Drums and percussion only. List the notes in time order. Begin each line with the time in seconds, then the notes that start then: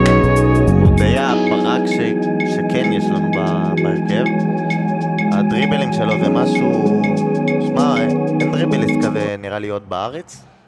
0.06 finger snap, shaker
0.23 shaker
0.36 shaker
0.55 shaker
0.68 shaker
0.85 kick, shaker
0.98 claves, shaker
1.16 shaker
1.29 crash, shaker
1.47 claves, shaker
1.60 shaker
1.78 shaker
1.91 claves, shaker
2.09 shaker
2.22 shaker
2.40 claves, shaker
2.53 shaker
2.71 shaker
2.84 claves, shaker
3.02 shaker
3.16 shaker
3.33 claves, shaker
3.47 shaker
3.64 shaker
3.78 claves, shaker
3.96 shaker
4.09 shaker
4.26 claves, shaker
4.39 shaker
4.57 shaker
4.70 claves, shaker
4.88 shaker
5.01 shaker
5.18 claves, shaker
5.32 shaker
5.50 shaker
5.62 claves, shaker
5.81 shaker
5.94 shaker
6.11 claves, shaker
6.24 shaker
6.42 shaker
6.55 claves, shaker
6.73 shaker
6.86 shaker
7.04 claves, shaker
7.17 shaker
7.35 shaker
7.48 claves, shaker
7.66 shaker
7.79 shaker
7.96 claves, shaker
8.09 shaker
8.27 shaker
8.40 claves, shaker
8.58 shaker
8.71 shaker
8.89 claves, shaker
9.02 shaker
9.20 shaker